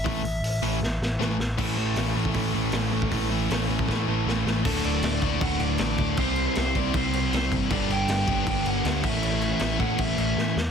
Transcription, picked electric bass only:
X:1
M:4/4
L:1/8
Q:1/4=157
K:Amix
V:1 name="Picked electric bass" clef=bass
A,,, A,,, A,,, A,,, A,,, A,,, A,,, A,,, | A,,,2 A,,, A,,, A,,, A,,, A,,, A,,, | A,,,2 A,,, A,,, A,,, A,,, A,,, A,,, | D,,, D,,, D,,, D,,, D,,, D,,, A,,, D,,, |
=C,,2 C,, C,, C,, C,, C,, G,,, | G,,, G,,, G,,, G,,, G,,, G,,, D,, A,,, | A,,,2 A,,, A,,, A,,, A,,, A,, E,, |]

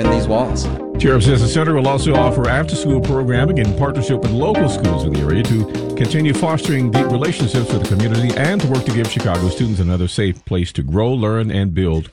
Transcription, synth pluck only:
X:1
M:4/4
L:1/16
Q:1/4=100
K:Cm
V:1 name="Synth pluck"
[CEB]4 z8 z2 [DEG]2- | [DEG]4 z8 z2 [DEG] z | [CEB]4 z8 z2 [CFG]2- | [CFG]4 z8 z2 [CEB]2 |
z16 |]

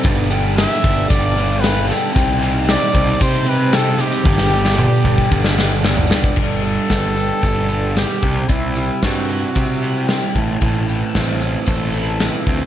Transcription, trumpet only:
X:1
M:4/4
L:1/8
Q:1/4=114
K:G
V:1 name="Trumpet"
z2 e2 d2 B A | z2 d2 c B A G- | G6 z2 | A6 G2 |
E2 F4- F z | z8 |]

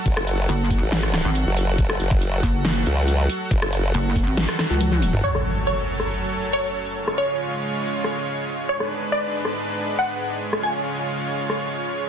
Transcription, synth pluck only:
X:1
M:4/4
L:1/8
Q:1/4=139
K:F#m
V:1 name="Synth pluck"
z8 | z8 | z8 | c z c4 c2- |
c c6- c | c z d4 f2- | f g6- g |]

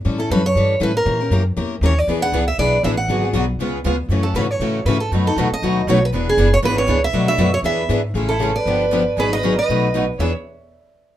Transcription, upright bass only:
X:1
M:4/4
L:1/8
Q:"Swing" 1/4=237
K:Emix
V:1 name="Upright bass" clef=bass
A,,2 F,,2 =G,,2 A,,2 | ^A,,2 F,,2 E,,2 ^D,,2 | E,,2 C,,2 B,,,2 A,,,2 | G,,,2 B,,,2 C,,2 D,,2 |
F,,2 G,,2 A,,2 G,,2 | F,,2 E,, z ^D,,2 B,,,2 | E,,,2 F,,,2 G,,,2 C,,2 | B,,,2 F,,2 E,,2 G,,2 |
A,,,4 =G,,,4 | G,,,4 B,,,4 | E,, z6 z |]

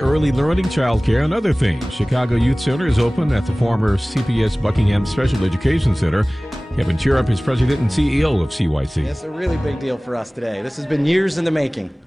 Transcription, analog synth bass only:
X:1
M:4/4
L:1/16
Q:"Swing 16ths" 1/4=102
K:G#m
V:1 name="Analog synth bass" clef=bass
G,,,3 B,,, z2 G,,,2 z4 F,,, F,,, z =G,,, | G,,, z2 C,, G,, G,, z G,,, B,,,2 z3 G,,, E,,, ^E,,, | F,,,3 G,,, z2 F,,,2 z4 E,,, E,,, z ^E,,, | F,,, z2 A,,, F,, F,, z G,,, z8 |
G,,,2 z12 z2 |]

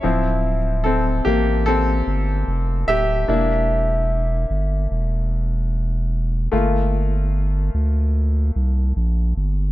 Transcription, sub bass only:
X:1
M:4/4
L:1/8
Q:1/4=74
K:Dm
V:1 name="Sub bass" clef=bass
D,,,3 A,,,2 G,,, F,,, D,,, | E,,,3 G,,, E,,,4 | G,,,3 D,,2 C,, B,,, G,,, |]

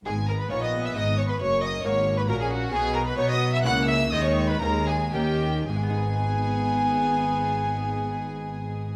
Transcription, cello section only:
X:1
M:3/4
L:1/8
Q:1/4=124
K:G#m
V:1 name="Cello section" clef=bass
G,,2 A,,2 G,,2 | F,,2 G,,2 A,,2 | B,,2 B,2 C,2 | D,2 D,,2 D,2 |
G,,6- | G,,6 |]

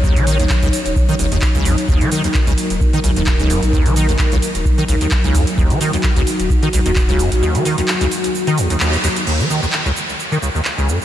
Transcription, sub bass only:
X:1
M:4/4
L:1/16
Q:"Swing 16ths" 1/4=130
K:Ebm
V:1 name="Sub bass" clef=bass
B,,,4 z B,,, z E,,, z2 G,,, G,,, z2 B,,, z | E,,, z4 B,,, z E,,, z2 B,,, E,,,4 B,,,- | B,,,4 z B,,, z E,,, z2 B,,, z3 D,, z | E,,, z4 B,,, z E,,, z2 B,,, E,,,4 B,,, |
z16 | z16 |]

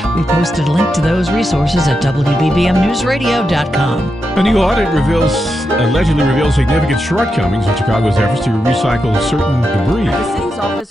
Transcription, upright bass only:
X:1
M:4/4
L:1/8
Q:"Swing" 1/4=244
K:Bbmix
V:1 name="Upright bass" clef=bass
B,,,4 F,,4 | B,,,4 F,,,4 | B,,,4 F,,,4 | B,,,4 F,,,4 |
B,,,4 F,,,4 | A,,,4 E,,4 | A,,,2 B,,,2 C,,2 D,,2 | E,,4 B,,,4 |
B,,,4 F,,4 | B,,,4 F,,4 | B,,,4 F,,4 |]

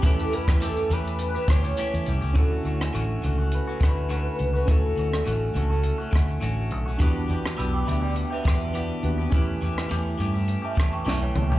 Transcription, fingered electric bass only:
X:1
M:4/4
L:1/16
Q:"Swing 16ths" 1/4=103
K:D
V:1 name="Fingered electric bass" clef=bass
E,,2 z E,,2 z E,,4 D,,2 z E,, =C,, ^C,, | D,,2 D,,2 A,,,2 C,,3 z D,,4 C,,2 | D,,2 D,,2 A,,,2 C,,3 z D,,2 A,,,2 B,,,2 | E,,2 E,,2 B,,,2 D,,3 z E,,4 _E,,2 |
E,,2 E,,2 E,,2 G,,3 z E,,2 B,,,2 C,,2 |]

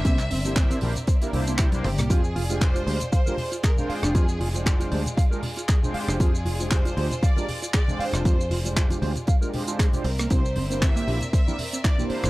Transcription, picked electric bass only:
X:1
M:4/4
L:1/16
Q:"Swing 16ths" 1/4=117
K:Fdor
V:1 name="Picked electric bass" clef=bass
C,,2 G,,,4 B,,, z3 C,,4 G,,, C,, | F,,2 F,,,4 D,, z8 F,,, | F,,2 F,,,4 D,, z8 F,,, | F,,2 F,,,4 D,, z8 F,,, |
F,,2 F,,,4 D,, z6 z C,,2 | C,,2 G,,,4 B,,, z8 G,,, |]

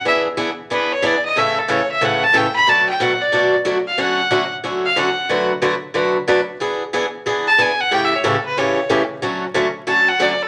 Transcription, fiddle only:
X:1
M:4/4
L:1/8
Q:"Swing" 1/4=183
K:D
V:1 name="Fiddle"
e z3 B c d _e | e A c e f a g b | a g f d2 z2 =f | f3 z2 =f ^f2- |
f z6 z | z4 z a ^g f | (3g e c A B c2 z2 | z4 a f d A |]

